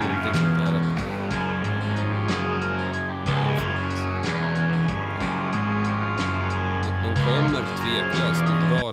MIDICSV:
0, 0, Header, 1, 5, 480
1, 0, Start_track
1, 0, Tempo, 649351
1, 968, Time_signature, 6, 3, 24, 8
1, 6520, End_track
2, 0, Start_track
2, 0, Title_t, "Transistor combo organ"
2, 0, Program_c, 0, 18
2, 0, Note_on_c, 0, 49, 48
2, 0, Note_on_c, 0, 61, 54
2, 0, Note_on_c, 0, 67, 83
2, 113, Note_off_c, 0, 67, 0
2, 116, Note_on_c, 0, 65, 86
2, 245, Note_off_c, 0, 61, 0
2, 245, Note_on_c, 0, 56, 41
2, 254, Note_on_c, 0, 61, 49
2, 457, Note_off_c, 0, 65, 0
2, 462, Note_off_c, 0, 56, 0
2, 464, Note_off_c, 0, 61, 0
2, 473, Note_on_c, 0, 61, 65
2, 703, Note_off_c, 0, 61, 0
2, 944, Note_off_c, 0, 49, 0
2, 950, Note_on_c, 0, 53, 48
2, 951, Note_on_c, 0, 56, 43
2, 957, Note_on_c, 0, 61, 51
2, 1439, Note_on_c, 0, 63, 69
2, 1554, Note_on_c, 0, 67, 84
2, 1568, Note_off_c, 0, 63, 0
2, 1671, Note_on_c, 0, 68, 82
2, 1673, Note_off_c, 0, 67, 0
2, 1903, Note_off_c, 0, 68, 0
2, 1917, Note_off_c, 0, 53, 0
2, 1919, Note_off_c, 0, 56, 0
2, 1922, Note_off_c, 0, 61, 0
2, 1923, Note_on_c, 0, 70, 80
2, 1926, Note_on_c, 0, 53, 46
2, 1928, Note_on_c, 0, 56, 43
2, 1931, Note_on_c, 0, 61, 47
2, 2144, Note_off_c, 0, 53, 0
2, 2145, Note_off_c, 0, 56, 0
2, 2147, Note_off_c, 0, 61, 0
2, 2149, Note_off_c, 0, 70, 0
2, 2171, Note_on_c, 0, 68, 84
2, 2282, Note_off_c, 0, 68, 0
2, 2282, Note_on_c, 0, 67, 92
2, 2411, Note_on_c, 0, 49, 50
2, 2419, Note_on_c, 0, 68, 41
2, 2424, Note_on_c, 0, 61, 50
2, 2620, Note_off_c, 0, 67, 0
2, 2649, Note_on_c, 0, 65, 59
2, 2873, Note_off_c, 0, 65, 0
2, 3604, Note_off_c, 0, 61, 0
2, 3612, Note_on_c, 0, 61, 79
2, 3723, Note_off_c, 0, 61, 0
2, 3730, Note_on_c, 0, 65, 84
2, 3821, Note_off_c, 0, 49, 0
2, 3825, Note_off_c, 0, 68, 0
2, 3842, Note_on_c, 0, 56, 47
2, 3844, Note_on_c, 0, 53, 48
2, 3847, Note_on_c, 0, 67, 84
2, 3854, Note_off_c, 0, 65, 0
2, 3854, Note_on_c, 0, 61, 48
2, 4072, Note_off_c, 0, 67, 0
2, 4088, Note_on_c, 0, 68, 86
2, 4336, Note_off_c, 0, 68, 0
2, 4340, Note_on_c, 0, 67, 86
2, 4447, Note_off_c, 0, 67, 0
2, 4452, Note_on_c, 0, 65, 90
2, 4786, Note_off_c, 0, 65, 0
2, 4818, Note_on_c, 0, 68, 81
2, 5037, Note_off_c, 0, 68, 0
2, 5043, Note_off_c, 0, 53, 0
2, 5047, Note_off_c, 0, 61, 0
2, 5048, Note_off_c, 0, 56, 0
2, 5051, Note_on_c, 0, 53, 44
2, 5055, Note_on_c, 0, 61, 54
2, 5057, Note_on_c, 0, 56, 38
2, 5266, Note_off_c, 0, 53, 0
2, 5268, Note_off_c, 0, 61, 0
2, 5269, Note_off_c, 0, 56, 0
2, 5286, Note_on_c, 0, 65, 52
2, 5286, Note_on_c, 0, 68, 44
2, 5289, Note_on_c, 0, 61, 55
2, 5771, Note_on_c, 0, 70, 83
2, 5893, Note_off_c, 0, 70, 0
2, 5899, Note_on_c, 0, 72, 85
2, 6017, Note_off_c, 0, 72, 0
2, 6023, Note_on_c, 0, 73, 82
2, 6192, Note_on_c, 0, 74, 71
2, 6208, Note_off_c, 0, 73, 0
2, 6246, Note_off_c, 0, 74, 0
2, 6254, Note_on_c, 0, 75, 89
2, 6497, Note_off_c, 0, 75, 0
2, 6520, Note_off_c, 0, 61, 0
2, 6520, Note_off_c, 0, 65, 0
2, 6520, Note_off_c, 0, 68, 0
2, 6520, End_track
3, 0, Start_track
3, 0, Title_t, "Distorted electric guitar"
3, 0, Program_c, 1, 30
3, 0, Note_on_c, 1, 42, 93
3, 241, Note_off_c, 1, 42, 0
3, 247, Note_on_c, 1, 40, 97
3, 721, Note_off_c, 1, 40, 0
3, 724, Note_on_c, 1, 43, 90
3, 959, Note_off_c, 1, 43, 0
3, 969, Note_on_c, 1, 42, 86
3, 1202, Note_off_c, 1, 42, 0
3, 1213, Note_on_c, 1, 44, 88
3, 1684, Note_off_c, 1, 44, 0
3, 1690, Note_on_c, 1, 42, 94
3, 2403, Note_off_c, 1, 42, 0
3, 2411, Note_on_c, 1, 37, 83
3, 2644, Note_off_c, 1, 37, 0
3, 2649, Note_on_c, 1, 42, 89
3, 3123, Note_off_c, 1, 42, 0
3, 3135, Note_on_c, 1, 40, 88
3, 3605, Note_off_c, 1, 40, 0
3, 3610, Note_on_c, 1, 43, 90
3, 3843, Note_off_c, 1, 43, 0
3, 3853, Note_on_c, 1, 42, 89
3, 4084, Note_off_c, 1, 42, 0
3, 4095, Note_on_c, 1, 44, 92
3, 4565, Note_off_c, 1, 44, 0
3, 4572, Note_on_c, 1, 42, 92
3, 5283, Note_off_c, 1, 42, 0
3, 5294, Note_on_c, 1, 37, 87
3, 5524, Note_off_c, 1, 37, 0
3, 5535, Note_on_c, 1, 42, 90
3, 6004, Note_off_c, 1, 42, 0
3, 6007, Note_on_c, 1, 40, 100
3, 6479, Note_off_c, 1, 40, 0
3, 6484, Note_on_c, 1, 43, 94
3, 6520, Note_off_c, 1, 43, 0
3, 6520, End_track
4, 0, Start_track
4, 0, Title_t, "Picked electric bass"
4, 0, Program_c, 2, 34
4, 0, Note_on_c, 2, 30, 78
4, 218, Note_off_c, 2, 30, 0
4, 249, Note_on_c, 2, 28, 91
4, 699, Note_off_c, 2, 28, 0
4, 728, Note_on_c, 2, 31, 88
4, 952, Note_off_c, 2, 31, 0
4, 967, Note_on_c, 2, 30, 86
4, 1191, Note_off_c, 2, 30, 0
4, 1208, Note_on_c, 2, 32, 84
4, 1659, Note_off_c, 2, 32, 0
4, 1693, Note_on_c, 2, 30, 87
4, 2382, Note_off_c, 2, 30, 0
4, 2409, Note_on_c, 2, 25, 76
4, 2633, Note_off_c, 2, 25, 0
4, 2650, Note_on_c, 2, 30, 87
4, 3101, Note_off_c, 2, 30, 0
4, 3131, Note_on_c, 2, 28, 86
4, 3581, Note_off_c, 2, 28, 0
4, 3612, Note_on_c, 2, 31, 81
4, 3835, Note_off_c, 2, 31, 0
4, 3849, Note_on_c, 2, 30, 82
4, 4073, Note_off_c, 2, 30, 0
4, 4091, Note_on_c, 2, 32, 92
4, 4541, Note_off_c, 2, 32, 0
4, 4572, Note_on_c, 2, 30, 81
4, 5261, Note_off_c, 2, 30, 0
4, 5293, Note_on_c, 2, 25, 94
4, 5514, Note_off_c, 2, 25, 0
4, 5534, Note_on_c, 2, 30, 93
4, 5981, Note_off_c, 2, 30, 0
4, 6010, Note_on_c, 2, 28, 83
4, 6459, Note_off_c, 2, 28, 0
4, 6490, Note_on_c, 2, 31, 83
4, 6520, Note_off_c, 2, 31, 0
4, 6520, End_track
5, 0, Start_track
5, 0, Title_t, "Drums"
5, 11, Note_on_c, 9, 54, 26
5, 12, Note_on_c, 9, 42, 71
5, 84, Note_off_c, 9, 54, 0
5, 86, Note_off_c, 9, 42, 0
5, 246, Note_on_c, 9, 54, 81
5, 248, Note_on_c, 9, 42, 85
5, 257, Note_on_c, 9, 38, 97
5, 320, Note_off_c, 9, 54, 0
5, 322, Note_off_c, 9, 42, 0
5, 331, Note_off_c, 9, 38, 0
5, 487, Note_on_c, 9, 42, 58
5, 561, Note_off_c, 9, 42, 0
5, 612, Note_on_c, 9, 54, 63
5, 686, Note_off_c, 9, 54, 0
5, 728, Note_on_c, 9, 36, 101
5, 728, Note_on_c, 9, 42, 66
5, 802, Note_off_c, 9, 36, 0
5, 802, Note_off_c, 9, 42, 0
5, 965, Note_on_c, 9, 42, 78
5, 968, Note_on_c, 9, 36, 94
5, 972, Note_on_c, 9, 54, 74
5, 1039, Note_off_c, 9, 42, 0
5, 1042, Note_off_c, 9, 36, 0
5, 1046, Note_off_c, 9, 54, 0
5, 1214, Note_on_c, 9, 42, 62
5, 1288, Note_off_c, 9, 42, 0
5, 1336, Note_on_c, 9, 54, 61
5, 1410, Note_off_c, 9, 54, 0
5, 1451, Note_on_c, 9, 42, 63
5, 1464, Note_on_c, 9, 54, 25
5, 1525, Note_off_c, 9, 42, 0
5, 1538, Note_off_c, 9, 54, 0
5, 1581, Note_on_c, 9, 54, 24
5, 1655, Note_off_c, 9, 54, 0
5, 1688, Note_on_c, 9, 42, 81
5, 1697, Note_on_c, 9, 38, 104
5, 1698, Note_on_c, 9, 54, 77
5, 1762, Note_off_c, 9, 42, 0
5, 1771, Note_off_c, 9, 38, 0
5, 1772, Note_off_c, 9, 54, 0
5, 1933, Note_on_c, 9, 42, 62
5, 2007, Note_off_c, 9, 42, 0
5, 2059, Note_on_c, 9, 54, 58
5, 2133, Note_off_c, 9, 54, 0
5, 2169, Note_on_c, 9, 42, 64
5, 2182, Note_on_c, 9, 54, 23
5, 2243, Note_off_c, 9, 42, 0
5, 2256, Note_off_c, 9, 54, 0
5, 2410, Note_on_c, 9, 42, 87
5, 2411, Note_on_c, 9, 36, 95
5, 2421, Note_on_c, 9, 54, 74
5, 2484, Note_off_c, 9, 42, 0
5, 2485, Note_off_c, 9, 36, 0
5, 2495, Note_off_c, 9, 54, 0
5, 2649, Note_on_c, 9, 36, 94
5, 2649, Note_on_c, 9, 42, 62
5, 2723, Note_off_c, 9, 36, 0
5, 2723, Note_off_c, 9, 42, 0
5, 2778, Note_on_c, 9, 54, 57
5, 2852, Note_off_c, 9, 54, 0
5, 2885, Note_on_c, 9, 42, 64
5, 2901, Note_on_c, 9, 54, 25
5, 2959, Note_off_c, 9, 42, 0
5, 2975, Note_off_c, 9, 54, 0
5, 3128, Note_on_c, 9, 42, 86
5, 3136, Note_on_c, 9, 38, 98
5, 3137, Note_on_c, 9, 54, 79
5, 3201, Note_off_c, 9, 42, 0
5, 3210, Note_off_c, 9, 38, 0
5, 3211, Note_off_c, 9, 54, 0
5, 3366, Note_on_c, 9, 42, 57
5, 3440, Note_off_c, 9, 42, 0
5, 3495, Note_on_c, 9, 54, 59
5, 3569, Note_off_c, 9, 54, 0
5, 3609, Note_on_c, 9, 42, 66
5, 3610, Note_on_c, 9, 36, 99
5, 3683, Note_off_c, 9, 42, 0
5, 3684, Note_off_c, 9, 36, 0
5, 3847, Note_on_c, 9, 42, 86
5, 3848, Note_on_c, 9, 36, 96
5, 3860, Note_on_c, 9, 54, 78
5, 3921, Note_off_c, 9, 42, 0
5, 3922, Note_off_c, 9, 36, 0
5, 3934, Note_off_c, 9, 54, 0
5, 4085, Note_on_c, 9, 42, 66
5, 4159, Note_off_c, 9, 42, 0
5, 4321, Note_on_c, 9, 42, 70
5, 4341, Note_on_c, 9, 54, 28
5, 4395, Note_off_c, 9, 42, 0
5, 4415, Note_off_c, 9, 54, 0
5, 4565, Note_on_c, 9, 42, 84
5, 4574, Note_on_c, 9, 38, 91
5, 4576, Note_on_c, 9, 54, 85
5, 4639, Note_off_c, 9, 42, 0
5, 4648, Note_off_c, 9, 38, 0
5, 4650, Note_off_c, 9, 54, 0
5, 4806, Note_on_c, 9, 42, 65
5, 4880, Note_off_c, 9, 42, 0
5, 5047, Note_on_c, 9, 42, 66
5, 5121, Note_off_c, 9, 42, 0
5, 5291, Note_on_c, 9, 42, 85
5, 5292, Note_on_c, 9, 36, 93
5, 5294, Note_on_c, 9, 54, 83
5, 5365, Note_off_c, 9, 42, 0
5, 5366, Note_off_c, 9, 36, 0
5, 5368, Note_off_c, 9, 54, 0
5, 5530, Note_on_c, 9, 42, 64
5, 5531, Note_on_c, 9, 36, 93
5, 5604, Note_off_c, 9, 42, 0
5, 5605, Note_off_c, 9, 36, 0
5, 5658, Note_on_c, 9, 54, 78
5, 5731, Note_off_c, 9, 54, 0
5, 5772, Note_on_c, 9, 42, 61
5, 5776, Note_on_c, 9, 54, 30
5, 5846, Note_off_c, 9, 42, 0
5, 5850, Note_off_c, 9, 54, 0
5, 6006, Note_on_c, 9, 42, 79
5, 6015, Note_on_c, 9, 38, 96
5, 6015, Note_on_c, 9, 54, 94
5, 6080, Note_off_c, 9, 42, 0
5, 6089, Note_off_c, 9, 38, 0
5, 6089, Note_off_c, 9, 54, 0
5, 6255, Note_on_c, 9, 42, 61
5, 6329, Note_off_c, 9, 42, 0
5, 6378, Note_on_c, 9, 54, 71
5, 6452, Note_off_c, 9, 54, 0
5, 6490, Note_on_c, 9, 36, 98
5, 6490, Note_on_c, 9, 42, 59
5, 6520, Note_off_c, 9, 36, 0
5, 6520, Note_off_c, 9, 42, 0
5, 6520, End_track
0, 0, End_of_file